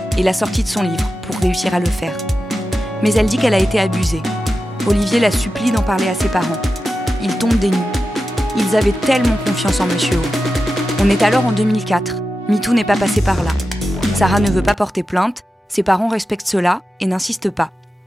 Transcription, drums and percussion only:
0.12 kick, snare, closed hi-hat
0.45 snare, closed hi-hat
0.55 kick, closed hi-hat
0.77 closed hi-hat
0.99 kick, snare, closed hi-hat
1.32 snare, closed hi-hat
1.42 kick, closed hi-hat
1.54 closed hi-hat
1.64 snare
1.86 kick, snare, closed hi-hat
2.19 closed hi-hat
2.29 kick, closed hi-hat
2.51 snare, closed hi-hat
2.73 kick, snare, closed hi-hat
3.06 closed hi-hat
3.16 kick, closed hi-hat
3.28 closed hi-hat
3.38 snare
3.60 kick, snare, closed hi-hat
3.93 snare, closed hi-hat
4.03 kick, closed hi-hat
4.25 snare, closed hi-hat
4.47 kick, snare, closed hi-hat
4.80 snare, closed hi-hat
4.90 kick, closed hi-hat
5.02 closed hi-hat
5.12 snare
5.33 kick, snare, closed hi-hat
5.67 closed hi-hat
5.77 kick, closed hi-hat
5.99 snare, closed hi-hat
6.20 kick, snare, closed hi-hat
6.42 snare
6.54 closed hi-hat
6.64 kick, snare, closed hi-hat
6.76 closed hi-hat
6.86 snare, open hi-hat
7.07 kick, snare, closed hi-hat
7.29 snare
7.41 closed hi-hat
7.51 kick, snare, closed hi-hat
7.73 snare, closed hi-hat
7.94 kick, snare, closed hi-hat
8.16 snare
8.28 closed hi-hat
8.38 kick, snare, closed hi-hat
8.50 closed hi-hat
8.60 snare, open hi-hat
8.81 kick, snare, closed hi-hat
9.03 snare
9.15 closed hi-hat
9.25 kick, snare, closed hi-hat
9.47 snare, closed hi-hat
9.68 kick, snare, closed hi-hat
9.80 snare
9.90 snare
10.02 snare, closed hi-hat
10.12 kick, snare, closed hi-hat
10.24 snare, closed hi-hat
10.34 snare, open hi-hat
10.45 snare
10.55 kick, snare, closed hi-hat
10.67 snare
10.77 snare
10.89 snare, closed hi-hat
10.99 kick, snare, closed hi-hat
11.11 snare
11.20 snare, closed hi-hat
11.32 snare
12.94 snare
13.06 snare
13.16 kick, closed hi-hat, crash
13.50 finger snap, closed hi-hat
13.60 closed hi-hat
13.71 finger snap, closed hi-hat
13.81 open hi-hat
14.03 snare, closed hi-hat
14.37 closed hi-hat
14.47 closed hi-hat
14.68 finger snap, closed hi-hat

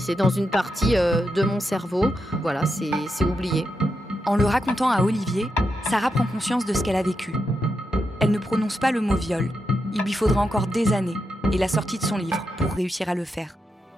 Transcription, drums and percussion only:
0.08 taiko high, high woodblock
0.23 taiko low-mid, taiko high, high woodblock
0.39 taiko high
0.52 taiko rim, high woodblock
0.67 taiko high, high woodblock
0.82 taiko, taiko low-mid, taiko high, high woodblock
0.98 taiko high
1.13 taiko low-mid, taiko high, high woodblock
1.27 taiko high, high woodblock
1.42 taiko low-mid, taiko high, high woodblock
1.58 taiko high
1.72 taiko high, high woodblock
1.88 taiko high
2.02 taiko, taiko high, high woodblock
2.16 taiko high
2.32 taiko mid, taiko high, high woodblock
2.47 taiko high, high woodblock
2.61 taiko mid, taiko high, high woodblock
2.76 taiko high
2.91 taiko rim, taiko high, high woodblock
3.06 taiko high, high woodblock
3.20 taiko, taiko mid, taiko high, high woodblock
3.36 taiko high
3.50 taiko mid, taiko high, high woodblock
3.65 taiko high, high woodblock
3.80 taiko mid, taiko high, high woodblock
3.95 taiko high
4.10 taiko high, high woodblock
4.24 taiko high, high woodblock
4.39 taiko, taiko low-mid, taiko high, high woodblock
4.54 taiko high
4.68 taiko rim, taiko high, high woodblock
4.84 taiko high, high woodblock
4.98 taiko low-mid, taiko high, high woodblock
5.13 taiko high
5.27 taiko low-mid, taiko high, high woodblock
5.42 taiko low-mid, taiko high, high woodblock
5.57 taiko rim, taiko, taiko high, high woodblock
5.73 taiko high
5.86 taiko rim, taiko high, high woodblock
6.02 taiko high, high woodblock
6.15 taiko low-mid, taiko high, high woodblock
6.32 taiko high
6.46 taiko high, high woodblock
6.60 taiko high, high woodblock
6.75 taiko, taiko high, high woodblock
6.91 taiko high
7.05 taiko high, high woodblock
7.19 taiko high, high woodblock
7.33 taiko low-mid, taiko mid, taiko high, high woodblock
7.47 taiko low-mid, taiko mid, taiko high
7.62 taiko low-mid, taiko mid, taiko high, high woodblock
7.78 taiko high, high woodblock
7.93 taiko, taiko high, high woodblock
8.09 taiko high
8.21 taiko low-mid, taiko mid, taiko high, high woodblock
8.37 taiko high, high woodblock
8.52 taiko high, high woodblock
8.67 taiko high
8.81 taiko high, high woodblock
8.96 taiko high, high woodblock
9.10 taiko, taiko high, high woodblock
9.26 taiko high
9.40 taiko low-mid, taiko high, high woodblock
9.55 taiko high, high woodblock
9.69 taiko low-mid, taiko high, high woodblock
9.84 taiko high
9.98 taiko rim, taiko high, high woodblock
10.13 taiko high
10.27 taiko, taiko low-mid, taiko high, high woodblock
10.41 taiko high
10.56 taiko low-mid, taiko high, high woodblock
10.71 taiko high, high woodblock
10.85 taiko low-mid, taiko high, high woodblock
11.00 taiko high
11.15 taiko high, high woodblock
11.29 taiko high, high woodblock
11.44 taiko, taiko high, high woodblock
11.58 taiko high
11.73 taiko mid, taiko high, high woodblock
11.88 taiko high, high woodblock
12.02 taiko mid, taiko high, high woodblock
12.17 taiko high
12.31 taiko rim, taiko high, high woodblock
12.46 taiko high, high woodblock
12.60 taiko, taiko mid, taiko high, high woodblock

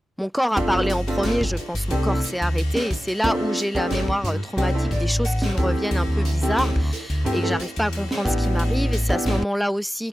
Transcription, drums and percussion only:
0.57 kick, ride
0.90 hi-hat pedal, ride
1.08 ride
1.23 snare, ride
1.41 kick
1.57 hi-hat pedal, ride
1.75 ride
1.90 ride
2.24 hi-hat pedal, ride
2.42 ride
2.58 ride
2.75 snare
2.91 kick, hi-hat pedal, ride
3.08 ride
3.24 kick, ride
3.57 hi-hat pedal, ride
3.75 kick, ride
3.90 snare, ride
4.08 kick
4.24 hi-hat pedal, ride
4.58 ride
4.91 kick, snare, hi-hat pedal, ride
5.25 ride
5.42 snare
5.57 kick, hi-hat pedal, ride
5.91 ride
6.25 hi-hat pedal, ride
6.43 ride
6.58 snare, ride
6.76 kick
6.93 hi-hat pedal, ride
7.10 ride
7.26 ride
7.60 hi-hat pedal, ride
7.76 ride
7.93 ride
8.11 snare
8.26 kick, hi-hat pedal, ride
8.43 ride
8.59 ride
8.93 hi-hat pedal, ride
9.09 kick, ride
9.26 snare, ride

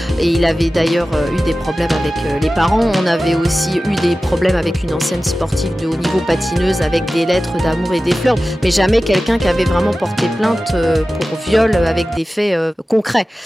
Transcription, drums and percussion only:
0.09 kick, open hi-hat
0.23 closed hi-hat
0.35 kick, closed hi-hat
0.48 closed hi-hat
0.61 kick, closed hi-hat
0.75 closed hi-hat
0.86 snare, clap, closed hi-hat
1.00 closed hi-hat
1.12 kick, open hi-hat
1.27 closed hi-hat
1.38 kick, closed hi-hat
1.52 closed hi-hat
1.65 closed hi-hat
1.78 closed hi-hat
1.90 snare, clap, closed hi-hat
2.04 closed hi-hat
2.16 open hi-hat
2.30 closed hi-hat
2.42 kick, closed hi-hat
2.56 closed hi-hat
2.68 kick, closed hi-hat
2.82 closed hi-hat
2.93 snare, clap, closed hi-hat
3.07 closed hi-hat
3.20 open hi-hat
3.34 closed hi-hat
3.45 kick, closed hi-hat
3.59 closed hi-hat
3.72 closed hi-hat
3.85 closed hi-hat
3.97 snare, clap, closed hi-hat
4.11 closed hi-hat
4.23 kick, open hi-hat
4.37 closed hi-hat
4.49 kick, closed hi-hat
4.63 closed hi-hat
4.74 kick, closed hi-hat
4.88 closed hi-hat
5.00 snare, clap, closed hi-hat
5.14 closed hi-hat
5.26 kick, open hi-hat
5.40 closed hi-hat
5.52 kick, closed hi-hat
5.66 closed hi-hat
5.79 closed hi-hat
5.92 closed hi-hat
6.04 snare, clap, closed hi-hat
6.18 closed hi-hat
6.30 open hi-hat
6.44 closed hi-hat
6.56 kick, closed hi-hat
6.70 closed hi-hat
6.81 kick, closed hi-hat
6.96 closed hi-hat
7.08 snare, clap, closed hi-hat
7.21 closed hi-hat
7.34 open hi-hat
7.48 closed hi-hat
7.59 kick, closed hi-hat
7.72 closed hi-hat
7.85 closed hi-hat
7.99 closed hi-hat
8.11 snare, clap, closed hi-hat
8.25 closed hi-hat
8.37 kick, open hi-hat
8.50 closed hi-hat
8.63 kick, closed hi-hat
8.76 closed hi-hat
8.88 kick, closed hi-hat
9.02 closed hi-hat
9.14 snare, clap, closed hi-hat
9.28 closed hi-hat
9.40 kick, open hi-hat
9.54 closed hi-hat
9.66 kick, closed hi-hat
9.80 closed hi-hat
9.93 closed hi-hat
10.06 closed hi-hat
10.18 snare, clap, closed hi-hat
10.32 closed hi-hat
10.44 open hi-hat
10.57 closed hi-hat
10.69 kick, closed hi-hat
10.83 closed hi-hat
10.95 kick, closed hi-hat
11.09 closed hi-hat
11.21 snare, clap, closed hi-hat
11.35 closed hi-hat
11.47 open hi-hat
11.61 closed hi-hat
11.73 kick, closed hi-hat
11.86 closed hi-hat
11.99 closed hi-hat
12.12 closed hi-hat

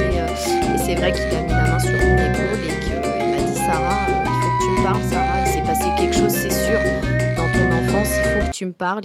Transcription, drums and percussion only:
0.11 short guiro, maracas
0.28 high bongo, long guiro, maracas
0.45 claves
0.62 high bongo, low bongo, short guiro, maracas
0.79 short guiro, maracas
0.96 high bongo, long guiro, claves, maracas
1.14 maracas
1.31 high bongo, short guiro, maracas
1.48 high bongo, short guiro, maracas
1.65 high bongo, long guiro, claves, maracas
1.83 high bongo
1.99 high bongo, low bongo, short guiro, claves, maracas
2.17 high bongo, short guiro, maracas
2.34 high bongo, long guiro, maracas
2.53 maracas
2.69 high bongo, short guiro, claves, maracas
2.87 short guiro, maracas
3.03 high bongo, long guiro, maracas
3.20 claves
3.38 high bongo, low bongo, short guiro, maracas
3.56 short guiro, maracas
3.72 high bongo, long guiro, claves, maracas
3.90 maracas
4.08 high bongo, short guiro, maracas
4.25 high bongo, short guiro, maracas
4.41 high bongo, long guiro, claves, maracas
4.60 high bongo
4.77 high bongo, low bongo, short guiro, claves, maracas
4.94 high bongo, short guiro, maracas
5.12 high bongo, long guiro, maracas
5.46 high bongo, short guiro, claves, maracas
5.65 short guiro, maracas
5.81 high bongo, long guiro, maracas
5.98 claves, maracas
6.15 high bongo, low bongo, short guiro, maracas
6.34 short guiro, maracas
6.50 high bongo, long guiro, claves, maracas
6.84 high bongo, short guiro, maracas
7.02 high bongo, short guiro, maracas
7.19 high bongo, long guiro, claves, maracas
7.37 high bongo, maracas
7.54 high bongo, low bongo, short guiro, claves, maracas
7.71 high bongo, short guiro, maracas
7.88 cowbell, long guiro, maracas
8.23 cowbell, short guiro, claves, maracas
8.40 cowbell, short guiro, maracas

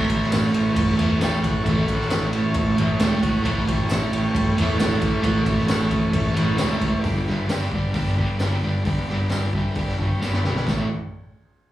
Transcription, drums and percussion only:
0.10 kick, ride
0.22 snare
0.32 snare, ride, tambourine
0.54 ride
0.76 kick, ride
0.99 ride
1.21 snare, ride, tambourine
1.44 kick, ride
1.66 kick, ride
1.88 kick, ride
2.01 snare
2.10 snare, ride, tambourine
2.33 ride
2.54 kick, ride
2.78 ride
2.99 snare, ride, tambourine
3.23 kick, ride
3.45 kick, ride
3.68 kick, ride
3.89 snare, ride, tambourine
4.13 ride
4.35 kick, ride
4.58 ride
4.79 snare, ride, tambourine
5.02 kick, ride
5.24 kick, ride
5.46 kick, ride
5.58 snare
5.68 snare, ride, tambourine
5.91 kick, ride
6.13 kick, ride
6.36 ride
6.58 snare, ride, tambourine
6.81 kick, ride
7.04 kick, open hi-hat
7.27 snare
7.49 snare, open hi-hat, tambourine
7.72 kick
7.94 kick, open hi-hat
8.17 kick
8.39 snare, open hi-hat, tambourine
8.85 kick, open hi-hat
9.09 snare
9.29 snare, open hi-hat, tambourine
9.53 kick
9.75 kick, open hi-hat
9.88 snare
9.99 kick
10.22 snare, tambourine
10.33 snare
10.44 snare
10.56 snare
10.67 kick, snare, tambourine

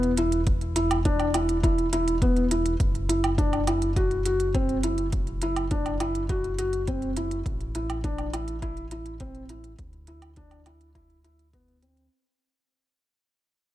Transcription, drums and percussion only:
0.03 closed hi-hat
0.17 closed hi-hat
0.32 closed hi-hat
0.47 kick, closed hi-hat
0.61 closed hi-hat
0.76 closed hi-hat
0.91 closed hi-hat, low woodblock
1.05 kick, closed hi-hat
1.20 closed hi-hat, low woodblock
1.34 closed hi-hat, low woodblock
1.49 closed hi-hat
1.63 kick, closed hi-hat
1.78 closed hi-hat
1.93 closed hi-hat
2.08 closed hi-hat
2.22 kick, closed hi-hat
2.36 closed hi-hat
2.51 closed hi-hat
2.66 closed hi-hat
2.80 kick, closed hi-hat
2.95 closed hi-hat
3.09 closed hi-hat
3.24 closed hi-hat, low woodblock
3.38 kick, closed hi-hat
3.53 closed hi-hat, low woodblock
3.67 closed hi-hat, low woodblock
3.82 closed hi-hat
3.96 kick, closed hi-hat
4.11 closed hi-hat
4.26 closed hi-hat
4.40 closed hi-hat
4.55 kick, closed hi-hat
4.69 closed hi-hat
4.83 closed hi-hat
4.98 closed hi-hat
5.12 kick, closed hi-hat
5.27 closed hi-hat
5.42 closed hi-hat
5.56 closed hi-hat, low woodblock
5.71 kick, closed hi-hat
5.86 closed hi-hat, low woodblock
6.00 closed hi-hat, low woodblock
6.15 closed hi-hat
6.29 kick, closed hi-hat
6.44 closed hi-hat
6.59 closed hi-hat
6.73 closed hi-hat
6.87 kick, closed hi-hat
7.02 closed hi-hat
7.17 closed hi-hat
7.31 closed hi-hat
7.46 kick, closed hi-hat
7.61 closed hi-hat
7.75 closed hi-hat
7.90 closed hi-hat, low woodblock
8.04 kick, closed hi-hat
8.18 closed hi-hat, low woodblock
8.34 closed hi-hat, low woodblock
8.48 closed hi-hat
8.62 kick, closed hi-hat
8.77 closed hi-hat
8.91 closed hi-hat
9.06 closed hi-hat
9.20 kick, closed hi-hat
9.35 closed hi-hat
9.49 closed hi-hat
9.64 closed hi-hat
9.79 kick, closed hi-hat
9.93 closed hi-hat
10.07 closed hi-hat
10.22 closed hi-hat, low woodblock
10.36 kick, closed hi-hat
10.51 closed hi-hat, low woodblock
10.66 closed hi-hat, low woodblock
10.81 closed hi-hat
10.95 kick, closed hi-hat
11.10 closed hi-hat
11.25 closed hi-hat
11.39 closed hi-hat
11.53 kick, closed hi-hat
11.68 closed hi-hat
11.83 closed hi-hat
11.97 closed hi-hat

